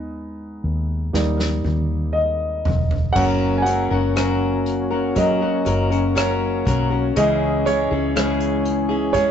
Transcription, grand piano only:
Already playing: G#3 B3 D#4 D#5
1.13 G3 A#3 D#4
2.13 D#5
3.13 F#3 A#3 C#4 F#5
3.58 G#5
3.62 F#5
5.17 F#3 A#3 C#4 D#5
6.17 C#5
7.16 E3 G#3 C#4 D#5
7.66 C#5
9.13 C#5

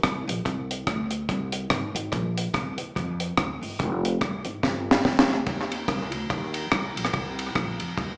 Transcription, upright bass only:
0.04 C2
0.28 A#1
0.46 C2
0.87 D2
1.29 C2
1.71 G#1
1.95 G#1
2.12 A#1
2.54 C2
2.78 D#2
2.96 F2
3.38 D2
3.61 G1
3.80 F1
4.21 C2
4.45 G#1
4.63 G1
5.05 F1
5.29 D2
5.46 D#2
5.88 C2
6.13 D2
6.30 D#2
6.72 C2
6.96 A#1
7.14 C2
7.56 A#1
7.80 F2
7.97 D#2

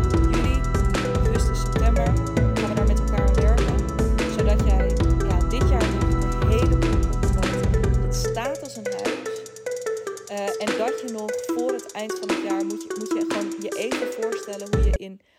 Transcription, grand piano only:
Already playing: B2 E3 G3 B3 B4
0.14 B2
0.34 E3
0.54 B2
0.75 G3
0.95 B2
1.15 B3
1.35 B2
1.56 B4
1.76 C#3
1.96 E3
2.17 C#3
2.37 A3
2.57 C#3
2.77 B3
2.98 C#3
3.18 C#4
3.38 C#3
3.58 E3
3.79 C#3
3.99 A3
4.19 C#3
4.39 B3
4.60 C#3
4.80 C#4
5.00 B2
5.20 E3
5.41 B2
5.61 G3
5.81 B2
6.01 B3
6.22 B2
6.42 B4
6.62 B2
6.83 E3
7.03 B2
7.23 G3
7.43 B2
7.64 B3
7.84 B2
8.04 B4

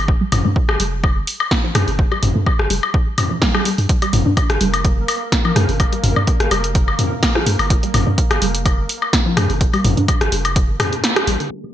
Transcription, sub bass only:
Already playing: G1
0.32 G1
0.45 G2
0.69 G1
0.80 F1
1.16 G1
1.75 G2
1.88 G1
2.23 G1
2.36 G2
2.59 G1
2.70 F1
3.78 G2
4.13 G1
4.26 G2
4.50 G1
4.61 F1
4.97 G1
5.56 G2
5.69 G1
6.04 G1
6.16 G2
6.40 G1
6.51 F1
6.88 G1
7.47 G2
7.59 G1
7.94 G1
8.07 G2
8.31 G1
8.42 F1
8.78 G1
9.37 G2
9.50 G1
9.85 G1
9.97 G2
10.21 G1
10.32 F1
10.69 G1
11.27 A1

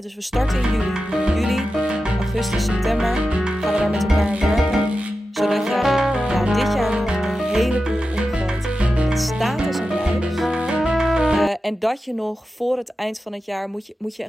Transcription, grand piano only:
0.33 D#3 D#4 D#5
0.49 F#3 F#4 G#4
0.64 D#3 D#4 D#5
0.80 F#3 F#4 G#4
1.12 D#3 D#4 D#5
1.43 G3 G4 A#4
1.74 D#3 D#4 D#5
2.05 G3 G4 A#4
2.37 G3 G4 A#4
2.69 F#3 F#4 G#4
2.84 D#3 D#4 D#5
2.99 F#3 F#4 G#4
3.16 D#3 D#4 D#5
3.32 F#3 F#4 G#4
3.63 D#3 D#4 D#5
3.94 G3 G4 A#4
4.11 D#4 G4 A#4
4.43 D#4 G4 A#4
4.58 D#4 G4 A#4
4.73 D#4 G4 A#4
5.37 D#3 D#4
5.67 G#3 G#4
5.83 D#4 D#5
6.14 G#3 G#4
6.30 F#3 F#4
6.46 D#3 D#4
6.78 G#3 G#4
7.08 F#3 F#4
7.39 D#4 D#5
7.70 B3 B4
7.86 E3 E4
8.18 B3 B4
8.33 E4 E5
8.64 B3 B4
8.80 G#3 G#4
8.96 D#3 D#4
9.28 A3 A4
9.60 F#3 F#4
9.90 D#4 D#5
10.22 B3 B4
10.38 E3 E4
10.69 B3 B4
10.85 E4 E5
11.17 B3 B4
11.33 G#3 G#4

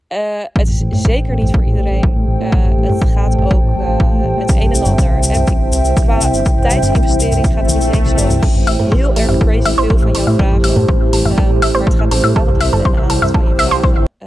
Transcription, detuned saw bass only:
0.56 A1
0.68 A1
0.80 A1
0.93 A2
1.05 A1
1.17 A1
1.29 A1
1.42 A1
1.54 A1
1.66 A2
1.79 A1
1.91 A1
2.03 A1
2.16 A2
2.28 A1
2.40 A2
2.52 A1
2.65 A1
2.77 A1
2.89 A2
3.02 A1
3.14 A1
3.26 A1
3.39 A1
3.51 A1
3.63 A2
3.75 A1
3.88 A1
4.00 A1
4.12 A2
4.25 A1
4.37 A2
4.49 C2
4.62 C2
4.74 C2
4.86 G1
4.98 C2
5.11 C2
5.23 C2
5.35 C2
5.47 C2
5.60 G1
5.72 C2
5.84 C2
5.97 C2
6.09 G1
6.21 C2
6.34 G1
6.46 C2
6.58 C2
6.70 C2
6.83 G1
6.95 C2
7.07 C2
7.20 C2
7.32 C2
7.44 C2
7.57 G1
7.69 C2
7.81 A#1
7.93 C2
8.06 C2
8.18 G1
8.30 C2
8.43 A1
8.55 A1
8.67 A1
8.80 A2
8.92 A1
9.04 A1
9.16 A1
9.29 A1
9.41 A1
9.53 A2
9.66 A1
9.78 A1
9.90 A1
10.03 A2
10.15 A1
10.27 A2
10.39 A1
10.52 A1
10.64 A1
10.76 A2
10.88 A1
11.01 A1
11.13 A1
11.25 A1
11.38 A1
11.50 A2
11.62 A1
11.75 A1
11.87 A1
11.99 A2
12.11 A1
12.24 A2
12.36 C2
12.48 C2
12.61 C2
12.73 G1
12.85 C2
12.98 C2
13.10 C2
13.22 C2
13.34 C2
13.47 G1
13.59 C2
13.71 C2
13.84 C2
13.96 G1

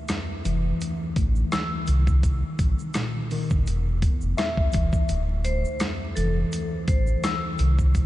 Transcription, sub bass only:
0.46 F1
1.17 A1
1.88 C2
2.59 A1
3.51 G1
3.67 E1
4.22 F1
4.75 E1
5.10 D1
6.17 F1
6.88 A1
7.60 C2

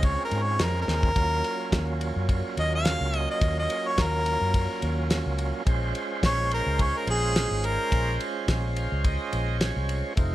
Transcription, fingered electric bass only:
Already playing: C#2
0.32 G#2
0.60 F2
0.88 D#2
1.16 D#2
1.72 D#2
2.16 F#2
2.57 D#2
3.01 C#2
3.42 D#2
3.98 D#2
4.41 F#2
4.83 D#2
5.26 C#2
5.67 A#1
6.23 A#1
6.66 C#2
7.07 A#1
7.51 G#1
7.92 A#1
8.48 A#1
8.92 C#2
9.33 A#1
9.76 C2
10.17 F1

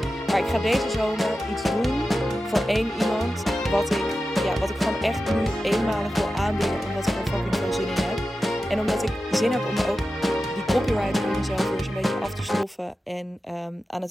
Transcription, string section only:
0.03 E4 A#4
0.30 E4 G#4
1.19 A#4
1.39 A#3 E4 G4
1.83 D4 F4 G#4
2.29 G#3 D4 F4
2.74 D4 F4 G#4
3.46 C5
3.65 C#4 G4 A#4
3.91 C#4 G4 A#4
4.81 A#4
5.01 A#3 C#4 G4
5.47 C4 F4 G#4
5.92 C4 F4
6.37 C4 D#4 G4
7.07 A4
7.27 C#4 F4 A#4
7.52 C#4 F4 G#4
8.43 A#4
8.63 C#4 G4
9.08 C4 D#4 G#4
9.54 D#4 G#4 C5
9.98 C#4 G4 A#4
10.70 C4 D#4 G#4

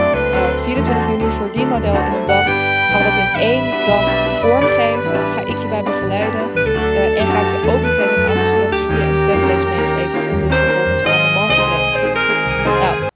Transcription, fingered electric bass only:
0.13 C#2
0.31 D2
0.76 E2
1.20 D2
1.56 D3
1.73 D2
1.82 E2
1.92 D2
2.26 F#1
2.45 G1
2.89 B1
3.33 A1
3.87 B1
3.96 B1
4.41 F#1
4.60 G1
5.04 A1
5.47 G1
6.01 A1
6.12 G1
6.55 A1
6.65 C#2
6.74 D2
7.19 F#2
7.63 E2
8.16 F#2
8.26 F#2
8.70 D2
8.89 D#2
9.34 F2
9.77 D#2
10.31 F2
10.41 D#2
10.85 F2
10.95 G1
11.04 G#1
11.48 C2
11.92 A#1
12.45 C2
12.55 C2
12.99 G1

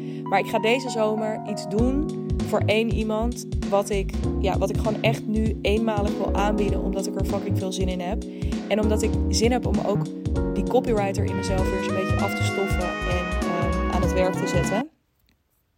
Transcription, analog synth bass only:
1.79 G#1
2.30 G#1
2.40 G#2
2.60 G#2
2.91 G#1
3.22 B1
3.52 F#1
3.93 G#1
4.13 C2
4.24 C#2
4.75 C#2
4.85 C#3
5.05 C#3
5.36 C#2
5.66 C#2
5.97 D#2
6.28 C#2
6.38 G#1
6.58 G1
6.68 G#1
7.20 G#1
7.30 G#2
7.50 G#2
7.81 G#1
8.11 B1
8.42 G#1
8.83 D#2
9.03 D2
9.13 D#2
9.65 D#2
9.75 D#3
9.95 D#3
10.26 D#2
10.36 F#1
10.56 G#1
10.87 F#1
11.18 F#2
11.49 G1
11.58 G#1
11.89 G#2
12.09 G#2
12.20 G#2
12.40 G#2
12.70 G#1
12.81 G#1
13.01 G#1
13.32 B1
13.62 D#2
13.73 B1
13.93 C2
14.03 C#2
14.34 C#3
14.54 C#3
14.65 C#3

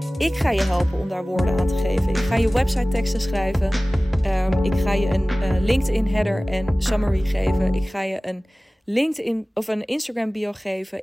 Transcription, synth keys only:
Already playing: D3 C#4 B4
1.35 F#3
1.39 C#4
1.43 A4
4.48 F#3
4.52 C#4
4.56 A4
7.47 F#3 C#4 A4

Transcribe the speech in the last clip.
ik ga je helpen om daar woorden aan te geven. Ik ga je website teksten schrijven. Um, ik ga je een uh, LinkedIn header en summary geven. Ik ga je een LinkedIn of een Instagram bio geven.